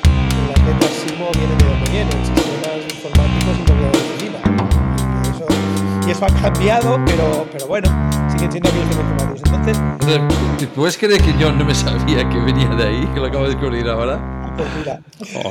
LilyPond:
<<
  \new Staff \with { instrumentName = "Fingered electric bass" } { \clef bass \time 6/8 \key d \dorian \tempo 4. = 76 c,4 c,8 r4 c,8 | b,,2 r4 | b,,4 b,,8 r4 g,8 | c,4. g,4. |
c,4 c8 c,8 r4 | d,4. a,,4. | d,4 d8 d,8 r4 | c,2.~ |
c,2. | }
  \new DrumStaff \with { instrumentName = "Drums" } \drummode { \time 6/8 <bd cymr>8 cymr8 <bd cymr>8 <cymr sn>8 cymr8 cymr8 | <bd cymr>8 cymr8 cymr8 <cymr sn>8 cymr8 cymr8 | <bd cymr>8 cymr8 <bd cymr>8 <cymr sn>8 cymr8 tommh16 tomfh16 | <hh bd>8 hh8 hh8 <hh sn>8 hh8 hh8 |
<hh bd>8 hh8 hh8 <hh bd sn>8 hh8 hh8 | <hh bd>8 hh8 hh8 <hh sn>8 hh8 hh8 | <hh bd>8 hh8 hh8 <hh bd sn>8 hh8 hh8 | <cymc bd>4. r4. |
r4. r4. | }
>>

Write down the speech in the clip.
que las letras SIMO vienen de donde vienen, sistemas informáticos inmobiliarios de oficina. Y eso, y eso ha cambiado, pero, pero bueno, siguen siendo aquellos sistemas informáticos. Entonces. ¿Te, puedes creer que yo no me sabía que venía de ahí, que lo acabo de descubrir ahora? Pues mira.